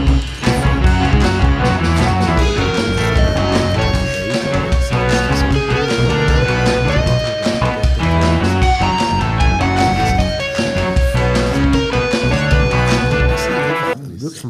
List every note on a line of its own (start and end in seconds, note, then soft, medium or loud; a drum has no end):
0.07 0.16 C#2 medium
0.07 0.13 C#3 medium
0.07 kick loud
0.07 crash medium
0.14 muted overdriven electric guitar stroke medium
0.14 muted fingered electric bass stroke soft
0.27 crash medium
0.43 0.55 B1 loud
0.43 0.53 B2 medium
0.43 0.53 B3 loud
0.43 clap loud
0.43 crash medium
0.47 snare loud
0.53 0.64 C#2 medium
0.53 0.60 C#3 medium
0.61 0.73 C#2 medium
0.61 0.71 C#3 medium
0.61 0.73 C#4 loud
0.61 kick medium
0.66 crash medium
0.72 0.84 C#2 medium
0.72 0.81 C#3 medium
0.81 1.02 F#2 loud
0.81 1.00 F#3 loud
0.81 1.01 F#4 loud
0.81 kick loud
0.86 crash medium
1.01 1.12 C#2 loud
1.01 1.11 C#3 medium
1.01 1.12 C#4 loud
1.01 crash medium
1.10 1.22 G#2 medium
1.10 1.20 G#3 medium
1.10 1.21 G#4 loud
1.10 kick loud
1.21 1.41 F#2 medium
1.21 1.38 F#3 medium
1.21 1.40 F#4 medium
1.21 snare loud
1.21 clap medium
1.21 crash medium
1.34 snare soft
1.38 1.60 C#2 loud
1.38 1.58 C#3 loud
1.38 1.59 C#4 loud
1.38 kick loud
1.44 crash medium
1.59 1.69 B1 medium
1.59 1.67 B2 medium
1.59 1.68 B3 loud
1.64 snare medium
1.68 1.79 F#2 medium
1.68 1.77 F#3 loud
1.68 1.78 F#4 loud
1.77 1.99 E2 loud
1.77 1.98 E3 medium
1.77 1.98 E4 loud
1.83 snare medium
1.97 2.08 B1 loud
1.97 2.05 B2 loud
1.97 2.07 B3 loud
1.97 snare medium
1.97 clap loud
2.05 2.27 F#2 medium
2.05 2.26 F#3 medium
2.05 2.27 F#4 medium
2.20 snare medium
2.27 2.38 E2 medium
2.27 2.37 E3 medium
2.27 2.38 E4 loud
2.37 kick loud
2.37 crash loud
2.42 2.60 G#4 medium
2.56 2.67 F#1 loud
2.56 2.66 F#2 loud
2.56 2.67 F#3 loud
2.56 ride medium
2.61 3.20 A#4 medium
2.69 muted overdriven electric guitar stroke medium
2.69 muted fingered electric bass stroke soft
2.75 snare loud
2.75 clap medium
2.75 ride medium
2.87 2.95 F#1 medium
2.87 2.98 F#2 medium
2.96 3.23 A1 medium
2.96 3.25 A2 medium
2.96 3.26 A3 loud
2.96 snare soft
2.96 ride medium
3.16 3.77 D#5 loud
3.16 kick loud
3.16 ride loud
3.25 3.34 F#1 medium
3.25 3.35 F#2 medium
3.35 3.63 F#1 loud
3.35 3.63 F#2 medium
3.35 3.65 F#3 medium
3.35 ride medium
3.53 snare loud
3.53 clap medium
3.53 ride loud
3.64 3.72 F#1 medium
3.64 3.74 F#2 medium
3.73 3.82 A1 medium
3.73 3.84 A2 medium
3.73 3.84 A3 medium
3.73 ride medium
3.79 5.28 C#5 medium
3.83 3.93 F#1 medium
3.83 3.92 F#2 medium
3.83 kick medium
3.93 4.03 F#1 medium
3.93 4.03 F#2 medium
3.93 kick loud
3.93 ride loud
4.14 ride medium
4.31 snare loud
4.31 clap medium
4.31 ride medium
4.43 muted overdriven electric guitar stroke medium
4.43 muted fingered electric bass stroke soft
4.51 4.63 F#1 loud
4.51 4.61 F#2 medium
4.51 4.62 F#3 loud
4.51 ride medium
4.63 muted overdriven electric guitar stroke medium
4.72 kick loud
4.72 ride loud
4.91 5.28 B1 medium
4.91 5.29 B2 medium
4.91 5.30 B3 medium
4.91 ride medium
5.10 snare loud
5.10 clap medium
5.10 ride loud
5.29 5.48 C#2 medium
5.29 5.49 C#3 medium
5.29 5.49 C#4 loud
5.29 ride medium
5.41 kick medium
5.51 kick loud
5.51 ride medium
5.56 5.73 G#4 medium
5.68 5.78 B1 medium
5.68 5.78 B2 medium
5.68 5.79 B3 medium
5.68 ride medium
5.75 6.30 A#4 loud
5.75 muted fingered electric bass stroke soft
5.75 muted overdriven electric guitar stroke medium
5.89 snare loud
5.89 clap medium
5.89 ride medium
5.98 6.07 B1 medium
5.98 6.08 B2 medium
5.98 snare soft
6.08 6.35 D2 loud
6.08 6.36 D3 medium
6.08 6.38 D4 loud
6.08 ride medium
6.28 6.90 B4 medium
6.28 kick loud
6.28 ride medium
6.37 6.48 B1 medium
6.37 6.44 B2 medium
6.45 6.75 B1 medium
6.45 6.74 B2 medium
6.45 6.75 B3 loud
6.45 ride medium
6.66 snare loud
6.66 clap medium
6.66 ride medium
6.75 6.85 B1 medium
6.75 6.84 B2 medium
6.85 6.95 D2 loud
6.85 6.95 D3 medium
6.85 6.95 D4 medium
6.85 ride medium
6.90 8.40 D#5 medium
6.95 7.05 B1 medium
6.95 7.02 B2 medium
6.95 kick medium
7.04 7.15 B1 medium
7.04 7.14 B2 medium
7.04 kick loud
7.04 ride loud
7.25 clap medium
7.25 ride medium
7.44 snare loud
7.44 clap medium
7.44 ride medium
7.53 muted overdriven electric guitar stroke medium
7.53 muted fingered electric bass stroke soft
7.61 7.72 B1 loud
7.61 7.70 B2 medium
7.61 7.72 B3 loud
7.61 ride medium
7.71 muted overdriven electric guitar stroke medium
7.71 muted fingered electric bass stroke soft
7.83 kick loud
7.83 ride loud
8.00 8.39 E2 medium
8.00 8.40 E3 medium
8.00 8.41 E4 loud
8.00 ride medium
8.22 snare medium
8.22 clap medium
8.40 8.60 F#2 medium
8.40 8.60 F#3 medium
8.40 8.61 F#4 medium
8.40 snare medium
8.62 8.83 F#5 loud
8.62 kick loud
8.62 splash medium
8.62 crash medium
8.80 8.90 F#1 loud
8.80 8.88 F#2 medium
8.80 8.91 F#3 loud
8.80 9.18 A#5 loud
8.80 ride medium
8.89 muted overdriven electric guitar stroke medium
8.89 muted fingered electric bass stroke soft
8.99 snare loud
8.99 clap medium
8.99 ride medium
9.10 9.20 F#1 medium
9.10 9.20 F#2 medium
9.19 9.48 A1 loud
9.19 9.48 A2 medium
9.19 9.49 A3 loud
9.19 ride medium
9.40 9.58 G#5 loud
9.40 kick loud
9.40 ride loud
9.47 9.59 F#1 medium
9.47 9.58 F#2 medium
9.59 9.87 F#1 loud
9.59 9.86 F#2 medium
9.59 9.88 F#3 loud
9.59 9.77 F#5 loud
9.59 ride medium
9.77 10.15 F#5 medium
9.77 snare loud
9.77 clap medium
9.77 ride loud
9.87 9.99 F#1 medium
9.87 9.98 F#2 medium
9.96 10.06 A2 medium
9.96 10.07 A3 medium
10.00 10.08 A1 medium
10.00 ride medium
10.08 10.18 F#1 medium
10.08 10.17 F#2 medium
10.08 kick medium
10.18 10.27 F#1 medium
10.18 10.28 F#2 medium
10.18 10.36 D#5 medium
10.18 kick loud
10.18 ride medium
10.40 11.52 C#5 medium
10.40 ride medium
10.56 snare loud
10.56 clap medium
10.56 ride medium
10.67 muted fingered electric bass stroke soft
10.67 muted overdriven electric guitar stroke medium
10.75 10.85 F#1 medium
10.75 10.84 F#2 medium
10.75 10.86 F#3 loud
10.75 ride medium
10.86 muted overdriven electric guitar stroke medium
10.96 kick loud
10.96 ride loud
11.14 11.51 B1 medium
11.14 11.51 B2 medium
11.14 11.52 B3 loud
11.14 ride medium
11.35 snare loud
11.35 clap medium
11.35 ride loud
11.52 11.73 C#2 medium
11.52 11.72 C#3 medium
11.52 11.73 C#4 loud
11.52 ride medium
11.64 kick medium
11.73 11.92 A#4 medium
11.73 kick medium
11.73 ride loud
11.92 12.03 B1 medium
11.92 12.02 B2 medium
11.92 12.02 B3 medium
11.92 12.29 B4 medium
11.92 ride medium
12.03 muted overdriven electric guitar stroke medium
12.03 muted fingered electric bass stroke soft
12.12 snare loud
12.12 clap medium
12.12 ride medium
12.23 12.32 B1 medium
12.23 12.30 B2 medium
12.30 12.60 D2 loud
12.30 12.60 D3 medium
12.30 12.61 D4 loud
12.30 12.50 C#5 medium
12.30 ride medium
12.51 13.93 B4 medium
12.51 kick loud
12.51 ride loud
12.61 12.72 B1 medium
12.61 12.69 B2 medium
12.70 12.99 B1 loud
12.70 12.99 B2 medium
12.70 13.00 B3 loud
12.70 ride medium
12.89 snare loud
12.89 clap medium
12.89 ride medium
13.01 13.11 B1 medium
13.01 13.10 B2 medium
13.10 13.19 D2 medium
13.10 13.19 D3 medium
13.10 13.20 D4 loud
13.10 ride medium
13.19 13.29 B1 medium
13.19 13.29 B2 medium
13.19 kick medium
13.30 13.48 A2 loud
13.30 13.49 A3 loud
13.49 13.57 B2 medium
13.49 13.58 B3 loud
13.58 13.67 D3 loud
13.58 13.68 D4 medium
13.68 13.87 E3 medium
13.68 13.88 E4 loud
13.87 13.93 B3 loud
13.87 13.93 B4 loud